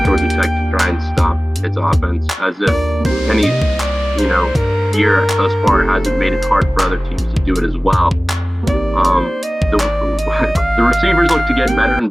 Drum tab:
HH |x-x-x-x-----x-----x-----x-----x-----x-----o-----|x-----x-----x-----x-----x-----x-----x-----x-----|x-----x-----x-----x-----x-----x-----x-----x-----|x-----x-----x-----x-----x-----x-----x-----x-----|
CP |------------x-----------------------x-----------|------------x-----------------------x-----------|------------x-----------------------x-----------|------------x-----------------------x-----------|
BD |o-----------------o-----------o-----------o-----|o--------o--------------o-----------------o-----|---------o-----------o--------o--o--------o-----|---------o--------------o-----------------------|